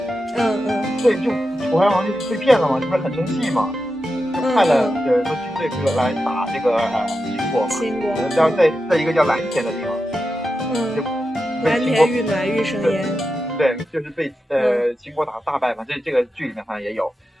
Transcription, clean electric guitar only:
0.00 0.20 A#4 medium
0.38 0.67 A4 loud
0.84 0.99 C5 medium
0.99 1.28 D5 medium
1.30 1.44 C5 medium
1.91 2.20 A4 medium
2.82 3.11 C5 loud
3.13 3.42 A4 medium
3.43 3.72 D5 medium
3.74 3.88 C5 medium
4.04 4.18 A4 medium
4.50 4.64 C5 medium
4.65 5.08 A4 medium
5.26 5.55 A#4 loud
5.72 5.86 C5 medium
5.87 6.18 D5 medium
6.18 6.33 C5 medium
6.79 7.08 A#4 medium
7.71 7.99 C5 loud
8.01 8.30 A#4 medium
8.31 8.60 D5 medium
8.62 8.76 C5 medium
8.92 9.06 A#4 medium
9.38 9.53 C5 medium
9.53 9.96 A#4 medium
10.14 10.43 A4 loud
10.60 10.74 C5 medium
10.75 11.04 D5 medium
11.06 11.20 C5 medium
11.67 11.96 A4 medium
12.58 12.87 C5 medium
12.89 13.17 A4 medium
13.19 13.48 D5 medium
13.50 13.64 C5 medium
13.80 13.85 A4 medium

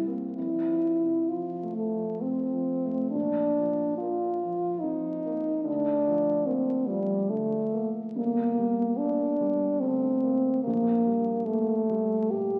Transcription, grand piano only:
0.00 0.35 C2 soft
0.00 0.25 G3 soft
0.07 0.34 A#3 soft
0.07 0.34 C4 soft
0.38 3.11 F2 soft
0.69 1.19 F3 soft
1.00 1.50 C3 soft
1.31 1.81 F3 soft
1.63 2.12 A3 soft
1.94 2.43 F3 soft
2.23 2.72 C4 soft
2.53 3.02 F3 soft
2.86 3.14 A3 soft
3.15 5.63 A#1 soft
3.58 4.26 F3 soft
4.01 4.69 A#3 soft
4.43 5.10 F3 soft
4.83 5.50 F2 soft
5.25 5.67 A#3 soft
5.65 8.13 D2 soft
6.07 6.72 F3 soft
6.46 7.14 A#3 soft
6.88 7.57 F3 soft
7.29 7.99 D3 soft
7.73 8.17 A#3 soft
8.16 10.60 G1 soft
8.58 9.24 G3 soft
8.99 9.65 A#3 soft
9.40 10.07 G3 soft
9.82 10.48 D2 soft
10.24 10.65 A#3 soft
10.67 12.59 A#1 soft
11.06 11.72 G3 soft
11.47 12.16 A#3 soft
11.90 12.58 G3 soft
12.33 12.59 A#2 soft

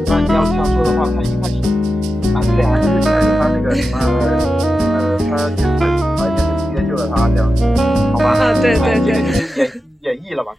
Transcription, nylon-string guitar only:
0.07 0.84 E3 soft
0.07 0.23 G#3 soft
0.07 0.24 D4 medium
0.07 0.24 F#4 soft
0.27 0.83 G#3 medium
0.27 0.83 D4 medium
0.27 0.83 F#4 soft
0.86 1.63 B2 medium
0.86 1.62 G#3 soft
0.86 1.61 D4 medium
0.86 1.62 F#4 medium
1.64 2.41 D#3 soft
1.64 2.20 G#3 soft
1.64 2.20 C#4 soft
1.64 2.20 F#4 soft
2.23 2.79 G#3 medium
2.23 2.80 C#4 soft
2.23 2.80 F#4 medium
2.42 3.19 A#2 medium
2.82 3.09 G#3 medium
2.82 3.09 C#4 medium
2.82 3.09 F#4 medium
3.21 3.98 G#2 soft
3.21 3.33 F#3 soft
3.21 3.33 B3 soft
3.21 3.33 D#4 medium
3.40 3.97 F#3 soft
3.40 3.97 B3 soft
3.40 3.97 D#4 medium
4.00 4.77 C#3 medium
4.00 4.17 B3 medium
4.00 4.17 F4 soft
4.00 4.17 A#4 medium
4.20 4.76 B3 medium
4.20 4.76 F4 medium
4.20 4.77 A#4 medium
4.79 5.56 F#3 soft
4.79 5.05 A#3 medium
4.79 5.05 D#4 soft
4.79 5.05 G#4 soft
5.19 5.56 A#3 medium
5.19 5.56 D#4 soft
5.19 5.56 G#4 medium
5.57 6.35 C#3 medium
5.57 6.14 A#3 medium
5.57 6.14 D#4 soft
5.57 6.14 G#4 medium
6.18 6.74 G3 medium
6.18 6.74 C#4 soft
6.36 7.14 D#3 soft
6.77 7.13 G3 medium
6.77 7.14 C#4 medium
6.77 7.14 E4 medium
7.16 7.93 A#2 medium
7.16 7.72 G3 medium
7.16 7.72 C#4 medium
7.16 7.73 E4 medium
7.75 8.31 F#3 medium
7.75 8.31 B3 medium
7.75 8.32 C#4 medium
7.94 8.72 G#2 soft
8.54 8.91 F#3 soft
8.54 8.91 B3 medium
8.54 8.91 C#4 medium
8.74 9.39 D#3 medium
8.93 9.30 F#3 medium
8.93 9.30 B3 medium
8.93 9.30 C#4 medium
9.33 9.39 G#3 soft
9.33 9.39 B3 soft
9.33 9.39 F4 medium

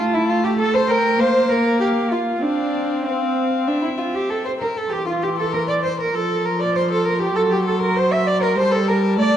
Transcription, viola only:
0.00 1.20 A3 medium
1.18 2.41 A#3 medium
2.42 4.67 C4 medium
4.91 6.10 E3 medium
6.15 7.35 F3 medium
7.35 8.57 F#3 medium
8.55 9.19 G3 medium
9.17 9.37 A3 medium

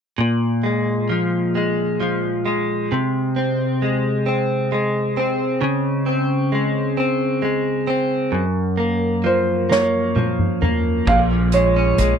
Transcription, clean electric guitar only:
0.18 2.91 A#2 medium
0.63 1.55 G#3 soft
1.09 1.99 F3 soft
1.55 2.45 G#3 soft
2.00 3.00 F3 soft
2.45 3.82 G#3 soft
2.92 5.61 C3 medium
3.36 4.26 C4 soft
3.82 4.72 G#3 soft
4.26 5.17 C4 soft
4.72 6.52 G#3 soft
5.17 6.06 C4 soft
5.61 8.33 C#3 medium
6.06 6.96 C4 soft
6.52 7.41 G#3 soft
6.97 7.86 C4 soft
7.42 8.42 G#3 soft
7.87 8.42 C4 soft
8.32 11.06 F#2 medium
8.77 9.69 A#3 soft
9.24 10.15 F3 soft
9.70 10.62 A#3 soft
10.16 11.30 F3 soft
10.62 11.53 A#3 soft
11.07 12.19 A#2 medium
11.31 12.19 F3 soft
11.53 11.98 G#3 soft
11.76 12.19 C#4 medium
11.99 12.19 G#3 soft

